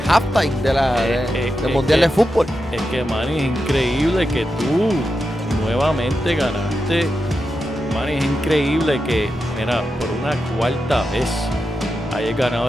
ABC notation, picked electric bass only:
X:1
M:6/8
L:1/8
Q:3/8=66
K:Amix
V:1 name="Picked electric bass" clef=bass
G,,, G,,, G,,, G,,, G,,, G,,, | D,, D,, D,, D,, D,, D,, | A,,, A,,, A,,, A,,, A,,, A,,, | G,,, G,,, G,,, G,,, G,,, G,,, |
D,, D,, D,, D,, D,, D,, | E,,, E,,, E,,, E,,, E,,, E,,, | A,,, A,,, A,,, A,,, A,,, A,,, |]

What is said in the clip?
halftime de la, Eh, de- eh, del Mundial que- de Fútbol. Es que, Manny, es increíble que tú nuevamente ganaste. Manny, es increíble que, mira, por una cuarta vez hayas ganado